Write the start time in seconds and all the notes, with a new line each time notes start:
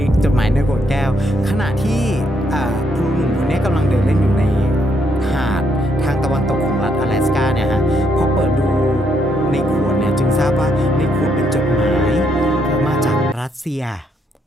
Already playing: C2 G2 C5
0.07 D#4, impact
0.70 F4
3.48 G4
4.60 C5
10.51 G#4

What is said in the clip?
จดหมายในขวดแก้วขณะที่อ่าครูหนุ่มคนนี้กำลังเดินเล่นอยู่ในหาดทางตะวันตกของรัฐอลาสกาเนี่ยฮะพอเปิดดูในขวดเนี่ยจึงทราบว่าในขวดเป็นจดหมายครับมาจากรัสเซีย